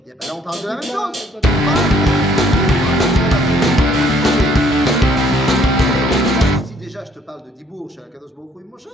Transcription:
0.21 closed hi-hat
0.52 closed hi-hat
0.82 closed hi-hat
1.14 closed hi-hat
1.43 picked electric bass G1, overdriven electric guitar G2 D3 G3, kick, open hi-hat
1.59 picked electric bass G1, overdriven electric guitar G2 D3 G3
1.75 picked electric bass G1, overdriven electric guitar G2 D3 G3, snare, open hi-hat
1.90 picked electric bass G1, overdriven electric guitar G2 D3 G3, kick
2.07 picked electric bass G1, overdriven electric guitar G2 D3 G3, kick, open hi-hat
2.22 picked electric bass G1, overdriven electric guitar G2 D3 G3
2.35 picked electric bass G1, overdriven electric guitar G2, distorted electric guitar D3 G3, snare, open hi-hat
2.40 overdriven electric guitar D3 G3
2.53 picked electric bass E1, overdriven electric guitar G2 D3 G3, kick
2.67 picked electric bass F1, distorted electric guitar F2 C3 F3, kick, open hi-hat
2.71 overdriven electric guitar F2 C3 F3
2.82 picked electric bass F1, distorted electric guitar F3
2.86 overdriven electric guitar F2 C3 F3
3.00 picked electric bass F1, overdriven electric guitar F2 C3 F3, snare, open hi-hat
3.15 picked electric bass F1, overdriven electric guitar F2 C3 F3, kick
3.30 picked electric bass F1, overdriven electric guitar F2 C3 F3, kick, open hi-hat
3.46 picked electric bass F1, overdriven electric guitar F2 C3 F3
3.62 picked electric bass E2, overdriven electric guitar F2 C3 F3, snare, open hi-hat
3.78 picked electric bass D2, overdriven electric guitar D3 A3 D4, kick
3.93 picked electric bass D2, overdriven electric guitar D3 A3 D4, open hi-hat
4.09 picked electric bass D2, overdriven electric guitar D3 A3 D4
4.24 picked electric bass D2, overdriven electric guitar D3 A3 D4, snare, open hi-hat
4.40 picked electric bass D2, overdriven electric guitar D3 A3 D4, kick
4.55 picked electric bass D2, overdriven electric guitar D3 A3 D4, kick, open hi-hat
4.71 picked electric bass D2, overdriven electric guitar D3 A3 D4
4.86 picked electric bass D2, overdriven electric guitar D3 A3 D4, snare, open hi-hat
5.02 picked electric bass C2, overdriven electric guitar C3 G3 C4, kick
5.17 picked electric bass C2, overdriven electric guitar C3 G3 C4, open hi-hat
5.33 picked electric bass C2, overdriven electric guitar C3 G3 C4
5.48 picked electric bass C2, overdriven electric guitar C3 G3 C4, snare, open hi-hat
5.63 picked electric bass C2, overdriven electric guitar C3 G3 C4, kick
5.77 picked electric bass C2, overdriven electric guitar C3 G3 C4, kick, snare
5.93 picked electric bass C2, overdriven electric guitar C3 G3 C4
6.09 picked electric bass C2, overdriven electric guitar C3 G3 C4, snare
6.25 picked electric bass C2, overdriven electric guitar C3 G3 C4, snare
6.39 picked electric bass G1, overdriven electric guitar G2 D3 G3, kick, crash

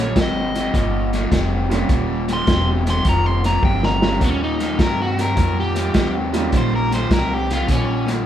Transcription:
Already playing: upright bass A#1, overdriven electric guitar D#2 A#2 C#5, upright piano G3 A#3 C#4 F4
0.16 upright bass G#1, overdriven electric guitar D#2 C3, kick, snare, closed hi-hat
0.21 overdriven electric guitar D#5
0.55 overdriven electric guitar D#2 C3, snare, closed hi-hat
0.74 upright bass G1, overdriven electric guitar D#2 A#2, kick, snare, closed hi-hat
1.13 overdriven electric guitar D#2 A#2, snare, closed hi-hat
1.31 upright bass F1, overdriven electric guitar D#2 C3, kick, snare, closed hi-hat
1.69 overdriven electric guitar D#2 C3, upright piano G3 A#3 C#4 F4, snare, closed hi-hat
1.89 upright bass D#1, overdriven electric guitar D#2 A#2, kick, snare, closed hi-hat
2.28 overdriven electric guitar D#2 A#2, snare, closed hi-hat
2.33 overdriven electric guitar C6
2.47 upright bass E1, overdriven electric guitar D#2 C3, kick, snare, closed hi-hat
2.86 overdriven electric guitar D#2 C3 C6, snare, closed hi-hat
3.05 upright bass F1, overdriven electric guitar D#2 A#2, kick, snare, closed hi-hat
3.09 overdriven electric guitar A#5
3.26 overdriven electric guitar C6
3.44 overdriven electric guitar D#2 A#2 A#5, snare, closed hi-hat
3.63 upright bass G1, overdriven electric guitar D#2 C3 G5, kick, high tom
3.83 overdriven electric guitar A#5, snare
4.01 upright piano D#2 G3 A#3 C#4 F4, overdriven electric guitar D#2 C3, snare
4.20 overdriven electric guitar D#2 A#2 C#4, upright bass D#2, kick, snare, closed hi-hat
4.43 overdriven electric guitar D#4
4.59 overdriven electric guitar D#2 A#2, snare, closed hi-hat
4.78 overdriven electric guitar D#2 C3, upright bass G2, kick, snare, closed hi-hat
4.83 overdriven electric guitar A#4
5.02 overdriven electric guitar F#4
5.18 overdriven electric guitar D#2 C3 A#4, snare, closed hi-hat
5.36 overdriven electric guitar D#2 A#2, upright bass F2, kick, snare, closed hi-hat
5.60 overdriven electric guitar G4
5.75 overdriven electric guitar D#2 A#2, snare, closed hi-hat
5.94 overdriven electric guitar D#2 C3, upright bass D#2, kick, snare, closed hi-hat
6.32 overdriven electric guitar D#2 C3, upright piano G3 A#3 C#4 D#4 F4, snare, closed hi-hat
6.52 upright bass A#1, overdriven electric guitar D#2 A#2, kick, snare, closed hi-hat
6.57 overdriven electric guitar C5
6.76 overdriven electric guitar A#4
6.91 overdriven electric guitar D#2 A#2 C5, snare, closed hi-hat
7.10 upright bass C2, overdriven electric guitar D#2 C3 A#4, kick, snare, closed hi-hat
7.34 overdriven electric guitar G4
7.50 overdriven electric guitar D#2 C3 F4, snare, closed hi-hat
7.68 upright bass A#1, overdriven electric guitar D#2 A#2 C#4, kick, snare, closed hi-hat
8.07 overdriven electric guitar D#2 A#2, snare, closed hi-hat

